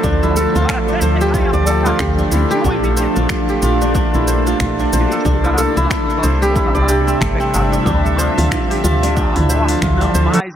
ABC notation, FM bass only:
X:1
M:4/4
L:1/16
Q:"Swing 16ths" 1/4=92
K:Dm
V:1 name="FM bass" clef=bass
D,,3 D,, z2 D,,3 D,,3 D,, z D,, z | B,,,3 B,,, z2 B,,,3 B,,,3 B,,, z B,,, z | C,,3 C,, z2 C,,3 C,,3 G,,, z G,,, z | D,,3 D,, z2 D,,3 D,,3 D,, z D,, z |]